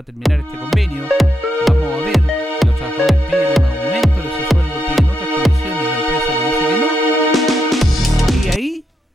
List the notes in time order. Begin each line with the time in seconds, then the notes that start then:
0.25 D#4, kick
0.46 F#5
0.73 kick
0.97 A#4
1.11 C#5
1.20 C#5, kick
1.43 A#4
1.67 kick
2.14 kick
2.29 D#5
2.62 kick
2.99 C#5
3.09 kick
3.32 C#5
3.56 kick
4.03 kick
4.51 kick
4.98 kick
5.45 kick
6.87 swell
7.34 snare
7.48 snare
7.72 snare
7.81 D#1, kick, closed hi-hat, crash
7.96 D#1
8.05 open hi-hat
8.19 closed hi-hat
8.28 F#1, kick, snare, closed hi-hat
8.43 D#1, closed hi-hat
8.52 open hi-hat